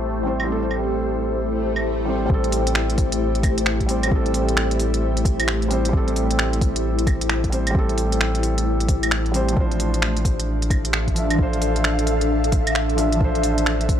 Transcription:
0.00 2.28 A1 medium
0.00 0.23 G3 medium
0.00 2.31 A3 medium
0.00 9.57 A3 medium
0.00 0.25 C4 medium
0.00 9.57 E4 medium
0.00 10.99 G4 medium
0.00 0.25 A4 medium
0.00 2.31 A4 medium
0.00 0.27 C5 medium
0.00 10.92 C5 medium
0.23 0.42 G3 medium
0.23 0.46 C4 medium
0.23 0.47 C5 medium
0.40 claves medium
0.44 2.03 G3 medium
0.44 2.05 C4 medium
0.52 2.07 A4 medium
0.71 claves soft
1.39 swell medium
1.76 claves soft
2.05 2.24 G3 medium
2.05 2.28 C4 medium
2.05 2.29 C5 medium
2.26 9.55 A1 medium
2.26 3.85 G3 medium
2.26 3.87 C4 medium
2.26 kick loud
2.34 3.89 A4 loud
2.44 closed hi-hat soft
2.52 open hi-hat medium
2.67 closed hi-hat medium
2.75 finger snap loud
2.90 closed hi-hat soft
2.98 kick loud
2.98 open hi-hat medium
3.12 closed hi-hat medium
3.35 closed hi-hat soft
3.43 kick loud
3.43 open hi-hat medium
3.43 claves soft
3.58 closed hi-hat medium
3.66 finger snap loud
3.80 kick medium
3.80 closed hi-hat soft
3.86 4.06 G3 medium
3.86 4.09 C4 medium
3.86 open hi-hat medium
3.90 4.10 C5 medium
4.03 closed hi-hat medium
4.03 claves medium
4.07 5.66 G3 medium
4.11 5.69 C4 medium
4.11 5.70 A4 medium
4.11 kick loud
4.26 closed hi-hat soft
4.34 open hi-hat medium
4.49 closed hi-hat medium
4.57 finger snap loud
4.71 closed hi-hat soft
4.80 open hi-hat medium
4.94 closed hi-hat medium
5.17 closed hi-hat soft
5.25 kick loud
5.25 open hi-hat medium
5.40 closed hi-hat medium
5.40 claves medium
5.48 finger snap loud
5.62 closed hi-hat soft
5.68 5.88 G3 medium
5.68 5.91 C4 medium
5.68 5.92 C5 medium
5.68 open hi-hat medium
5.85 7.48 G3 medium
5.85 closed hi-hat medium
5.93 7.50 C4 medium
5.93 kick loud
5.97 7.52 A4 loud
6.08 closed hi-hat soft
6.16 open hi-hat medium
6.31 closed hi-hat medium
6.39 finger snap loud
6.53 closed hi-hat soft
6.61 kick loud
6.61 open hi-hat medium
6.76 closed hi-hat medium
6.99 closed hi-hat soft
7.07 kick loud
7.07 open hi-hat medium
7.07 claves soft
7.21 closed hi-hat medium
7.29 finger snap loud
7.44 kick medium
7.44 closed hi-hat soft
7.50 7.69 G3 medium
7.50 7.73 C4 medium
7.50 open hi-hat medium
7.54 7.74 C5 medium
7.67 9.30 G3 medium
7.67 closed hi-hat medium
7.67 claves medium
7.75 9.32 C4 medium
7.75 kick loud
7.79 9.34 A4 loud
7.89 closed hi-hat soft
7.98 open hi-hat medium
8.12 closed hi-hat medium
8.21 finger snap loud
8.35 closed hi-hat soft
8.43 open hi-hat medium
8.58 closed hi-hat medium
8.80 closed hi-hat soft
8.88 kick loud
8.88 open hi-hat medium
9.03 closed hi-hat medium
9.03 claves medium
9.11 finger snap loud
9.26 closed hi-hat soft
9.32 9.54 G3 medium
9.32 9.55 C4 medium
9.32 9.56 C5 medium
9.32 open hi-hat medium
9.49 11.12 F3 medium
9.49 closed hi-hat medium
9.56 13.99 A1 medium
9.56 11.14 D4 medium
9.56 13.99 D4 medium
9.56 kick loud
9.60 11.16 C5 medium
9.72 closed hi-hat soft
9.80 13.99 E5 medium
9.80 open hi-hat medium
9.94 13.99 A4 medium
9.94 closed hi-hat medium
10.02 finger snap loud
10.17 closed hi-hat soft
10.25 13.73 F5 medium
10.25 kick loud
10.25 open hi-hat medium
10.40 closed hi-hat medium
10.62 closed hi-hat soft
10.70 kick loud
10.70 open hi-hat medium
10.70 claves soft
10.85 closed hi-hat medium
10.93 finger snap loud
11.08 kick medium
11.08 closed hi-hat soft
11.14 11.33 F3 medium
11.14 11.37 D4 medium
11.14 11.38 E5 medium
11.14 open hi-hat medium
11.30 closed hi-hat medium
11.30 claves medium
11.34 12.94 F3 medium
11.39 12.96 D4 medium
11.39 12.98 C5 loud
11.39 kick loud
11.53 closed hi-hat soft
11.62 open hi-hat medium
11.76 closed hi-hat soft
11.84 finger snap loud
11.99 closed hi-hat soft
12.07 open hi-hat medium
12.21 closed hi-hat medium
12.44 closed hi-hat soft
12.52 kick loud
12.52 open hi-hat medium
12.67 closed hi-hat medium
12.67 claves medium
12.75 finger snap loud
12.89 closed hi-hat soft
12.95 13.15 F3 medium
12.95 13.18 D4 medium
12.95 open hi-hat medium
12.99 13.19 E5 medium
13.12 13.99 F3 medium
13.12 closed hi-hat medium
13.20 13.99 D4 medium
13.20 kick loud
13.24 13.99 C5 loud
13.35 closed hi-hat soft
13.43 open hi-hat medium
13.58 13.99 G5 medium
13.58 closed hi-hat medium
13.66 finger snap loud
13.81 closed hi-hat soft
13.89 kick loud
13.89 open hi-hat medium

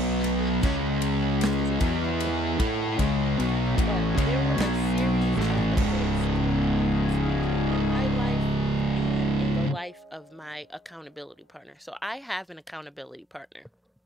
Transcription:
0.00 0.59 B1 loud
0.00 0.61 B2 loud
0.00 0.62 F#3 loud
0.00 0.62 B3 loud
0.24 ride medium
0.63 1.77 C#2 loud
0.63 1.79 C#3 medium
0.63 1.79 G#3 loud
0.63 1.80 C#4 loud
0.63 kick loud
0.63 ride loud
1.02 ride medium
1.41 snare loud
1.41 ride loud
1.80 2.55 E2 medium
1.80 2.58 E3 medium
1.80 2.58 B3 loud
1.80 2.58 E4 loud
1.80 kick loud
1.80 ride medium
2.20 ride loud
2.58 2.96 A2 loud
2.58 2.97 A3 medium
2.58 5.33 B3 medium
2.58 2.97 E4 medium
2.58 5.33 F#4 medium
2.58 2.98 A4 loud
2.58 5.33 C#5 loud
2.58 kick loud
2.58 ride medium
2.99 3.35 C#2 loud
2.99 3.37 C#3 medium
2.99 3.37 G#3 loud
2.99 3.37 C#4 loud
2.99 kick loud
2.99 ride loud
3.38 3.75 B1 loud
3.38 3.76 B2 medium
3.38 3.76 F#3 loud
3.38 3.77 B3 loud
3.38 ride medium
3.77 4.14 A1 medium
3.77 4.15 A2 medium
3.77 4.16 E3 loud
3.77 4.16 A3 loud
3.77 kick loud
3.77 ride loud
4.17 4.54 C#2 medium
4.17 4.55 C#3 medium
4.17 4.55 G#3 loud
4.17 4.56 C#4 loud
4.17 kick loud
4.17 ride medium
4.57 5.33 B1 medium
4.57 5.35 B2 medium
4.57 5.36 F#3 medium
4.57 5.36 B3 loud
4.57 snare loud
4.57 ride loud
4.98 ride medium
5.20 snare soft
5.36 5.74 A1 loud
5.36 5.75 A2 medium
5.36 5.77 E3 loud
5.36 5.77 A3 loud
5.40 snare medium
5.58 mid tom medium
5.75 9.61 C#1 loud
5.75 9.64 C#2 loud
5.75 9.66 G#2 medium
5.75 9.68 C#3 loud
5.75 9.61 C#4 medium
5.75 9.62 G#4 medium
5.75 9.62 D#5 medium
5.75 kick loud
5.75 crash medium

